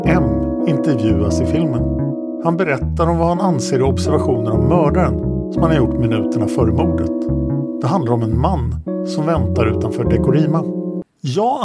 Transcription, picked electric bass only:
X:1
M:4/4
L:1/16
Q:"Swing 16ths" 1/4=87
K:D#phr
V:1 name="Picked electric bass" clef=bass
C,,3 z3 E,,3 z C,, C, z4 | D,,3 z3 ^E,,3 z D,, D, D,,2 ^B,,, z | C,,3 z3 E,,3 z C,, C, z4 | D,,3 z3 ^E,,3 z D,, D,2 z3 |]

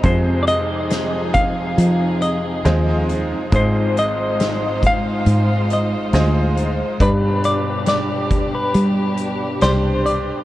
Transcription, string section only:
X:1
M:4/4
L:1/8
Q:1/4=69
K:Ablyd
V:1 name="String section"
[F,CEA]8 | [A,EFc]8 | [=B,,DG]8 |]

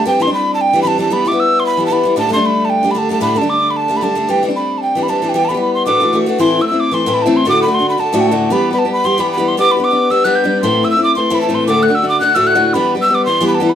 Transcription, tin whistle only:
X:1
M:4/4
L:1/16
Q:"Swing" 1/4=227
K:Dmix
V:1 name="Tin whistle"
g2 c'2 b3 a g3 b a2 a2 | b2 d'2 e'3 c' b3 a b4 | a2 c'2 b3 a g3 b a2 a2 | b2 a2 d'3 b a3 b a4 |
g2 z2 b3 a g3 b a3 g | g3/2 a/2 b2 b2 c'2 d'6 z2 | c'3 e' e'2 d'2 c'3 b a2 c'2 | d'2 b2 c'2 b2 a3 g a4 |
b3 b a2 b2 c'2 b2 b2 c'2 | d'2 b2 d'4 e'2 f'2 g'4 | c'3 e' e'2 d'2 c'3 b a2 c'2 | d'2 f'2 e'2 d'2 f'2 e'2 f'4 |
b3 z e'2 d'2 c'3 b a2 b2 |]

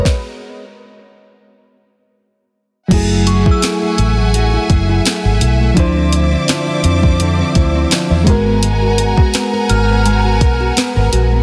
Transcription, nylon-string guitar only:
X:1
M:4/4
L:1/16
Q:"Swing 16ths" 1/4=84
K:G#phr
V:1 name="Nylon-string guitar"
z16 | F, E G E A, G E A, F, E G E A, G E A, | =D, =C E C =F, E C F, D, C E C F, E G, B, | G, F ^A F B, A F B, G, F A F B, A F B, |]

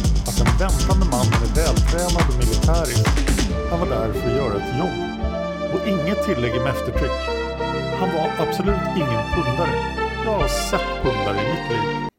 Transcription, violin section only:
X:1
M:4/4
L:1/8
Q:1/4=139
K:Dm
V:1 name="Violin section"
z8 | z8 | d3 e2 g3 | d8 |
e3 e2 g3 | a8 | f3 g2 b3 |]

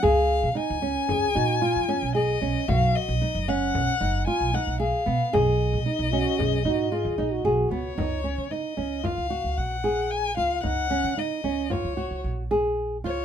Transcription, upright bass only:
X:1
M:5/4
L:1/16
Q:1/4=113
K:Dbmix
V:1 name="Upright bass" clef=bass
D,,3 D, z D,,2 z D,,2 B,,3 F,,2 C,,3 C,, z | C,,2 z C,, z G,,,3 C,, z G,,,2 z C,, z C,,2 z C, z | C,,3 C, z C,,2 z C,,2 A,,3 E,, B,,,2 C,,2 D,,2 | D,,3 D,2 z D,,3 D,,2 D,, B,,,6 D,,2 |
D,,3 D,2 z D,,3 D,,2 D,, B,,,6 D,,2 |]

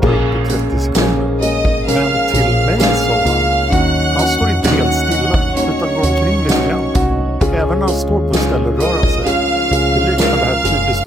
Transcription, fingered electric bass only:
X:1
M:4/4
L:1/16
Q:1/4=65
K:Bbm
V:1 name="Fingered electric bass" clef=bass
B,,,3 C,, B,,,6 B,,,4 D,,2 | E,,3 F,, E,,6 E,,2 C,,2 C,,2 | D,,3 E,, D,,6 D,,4 G,,,2 |]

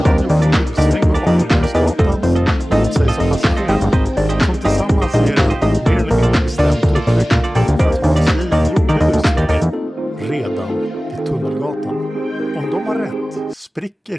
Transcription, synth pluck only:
X:1
M:4/4
L:1/16
Q:1/4=124
K:Fmix
V:1 name="Synth pluck"
[Cc]2 [Dd]2 z2 [Ee]2 z2 [Ee]2 [Ff] z [Ee] z | [A,A]2 [Cc]2 z2 [Ee]2 z2 [Ee]2 [Ff] z [Gg] z | [Cc]2 [Dd]2 z2 [Ee]2 z2 [Ee]2 [Ff] z [Ee] z | [A,A]2 [B,B]2 z2 [Dd]2 z2 [Dd]2 [Ff] z [Gg] z |
[Cc]2 [Dd]2 z2 [Ee]2 z2 [Ee]2 [Ff] z [Ee] z | z16 | z16 |]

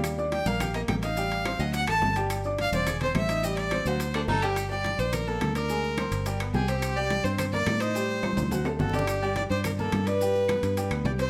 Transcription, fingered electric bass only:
X:1
M:4/4
L:1/8
Q:1/4=213
K:Gm
V:1 name="Fingered electric bass" clef=bass
E,,3 B,,,3 A,,,2- | A,,,3 D,,2 A,,, G,,,2- | G,,,3 =E,,,3 A,,,2- | A,,,3 D,,3 G,,,2- |
G,,,3 B,,,3 D,,2- | D,,3 G,,,3 C,,2- | C,,3 G,,3 A,,2- | A,,3 D,,3 G,,,2- |
G,,,3 G,,3 G,,2- | G,,3 G,,2 D,, C,,2 |]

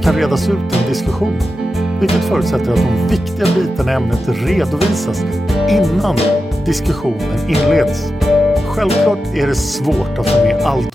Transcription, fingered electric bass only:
X:1
M:4/4
L:1/16
Q:1/4=88
K:Gm
V:1 name="Fingered electric bass" clef=bass
F,,2 F,,2 F,2 F,,3 z F,,2 F,,2 E,,2 | F,,2 F,,2 F,2 F,,2 F,2 F,,2 F,, z G,, F,, | G,,,2 G,,,2 G,,2 G,,,3 z G,,,2 F,,,2 F,,,2 | G,,,2 G,,,2 G,,2 A,,,3 z G,,,2 G,,,2 A,,,2 |]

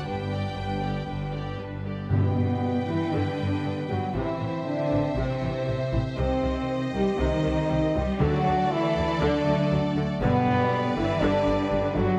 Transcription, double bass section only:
X:1
M:4/4
L:1/8
Q:1/4=118
K:G
V:1 name="Double bass section" clef=bass
G,,,2 G,,,2 G,,,2 G,,,2 | G,, G,, z G,, G,, G,, G,, G,, | A,,, A,,, z A,,, A,,, A,,, A,,, A,,, | C,, C,, z C,, C,, C,, C,, C,, |
D,, D,, z D,, D,, D,, D,, D,, | G,,, G,,, z G,,, G,,, G,,, G,,, G,,, |]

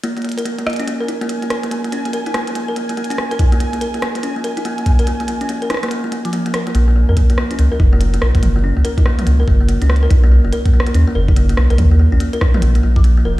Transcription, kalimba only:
X:1
M:4/4
L:1/16
Q:"Swing 16ths" 1/4=143
K:Bbphr
V:1 name="Kalimba"
B, B, B, B B, B, B, D B, B E B, B, B, B B, | B, B, D B, B E B, B, B, B B, B, B, D B, B | E B, B, B, B B, B, B, D B, B E B, B, B, B | B, B, B, D B, B E B, B, B, B, F, B, B, B B, |
B, B, B, B B, B, B, D B, B E B, B, B, B B, | B, B, D B, B E B, B, B, B B, B, B, D B, B | ^D ^A, A, A, ^A A, A, A, ^C A, A D A, A, A, A | B, B, B, D B, B E B, B, B, B, F, B, B, B z |]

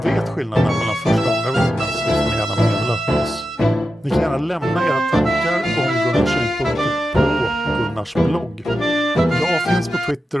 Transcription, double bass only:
X:1
M:4/4
L:1/8
Q:1/4=119
K:Dm
V:1 name="Double bass" clef=bass
A,,, z E,,, z A,,, z E,,, C,, | D,, z A,,, z D,, z A,,, z | D,, z A,,, z D,, z A,,, z | D,, z D,, z D,, z D,, z |
E,, z B,,, z E,, z B,,, z |]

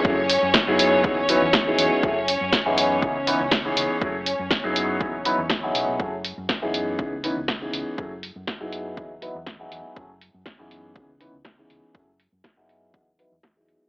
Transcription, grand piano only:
X:1
M:4/4
L:1/16
Q:1/4=121
K:E
V:1 name="Grand piano"
[F,A,CEG] z4 [F,B,DEG]3 [F,B,DEG] z [F,B,DEB] z2 [F,B,DEG]3 | [F,A,CEG] z4 [E,B,CDG]3 [E,B,CDG] z [E,B,CDB] z2 [E,B,CDG]3 | [F,A,CEG] z4 [F,B,DEG]3 [F,B,DEG] z [F,B,DEB] z2 [F,B,DEG]3 | [F,A,CEG] z4 [E,B,CDG]3 [E,B,CDG] z [E,B,CDB] z2 [E,B,CDG]3 |
[F,A,CEG] z4 [F,B,DEG]3 [B,EG] z [F,B,DEB] z2 [F,B,DEG]3 | [F,A,CEG] z4 [E,B,CDG]3 [E,B,DG] z [E,B,CDB] z2 [E,B,CDG]3 | [F,A,CEG] z4 [F,B,DEG]3 [F,B,G] z [F,B,DEB] z2 [F,B,DEG]3 |]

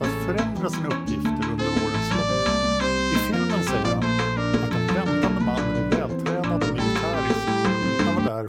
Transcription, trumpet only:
X:1
M:4/4
L:1/8
Q:1/4=173
K:Aphr
V:1 name="Trumpet"
A2 z6 | z A3 d4 | c3 B A G d c- | c B2 A2 B2 =B- |
=B2 z4 _B A- | A G3 c3 G |]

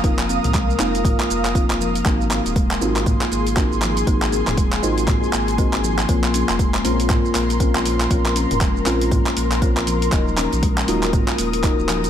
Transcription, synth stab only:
X:1
M:4/4
L:1/8
Q:"Swing 16ths" 1/4=119
K:Bbm
V:1 name="Synth stab"
[B,CEFB]3 [B,CEFB]3 [B,CEFB]2 | [A,CEGB]3 [A,CEGB]3 [A,CEGB]2 | [A,CEGB]3 [A,CEGB]3 [A,CEGB]2 | [B,CDFB]3 [B,CDFB]3 [B,CDFB]2 |
[B,CDFB]3 [B,CDFB]3 [B,CDFB]2 | [G,B,EGB]3 [G,B,EGB]3 [G,B,EGB]2 |]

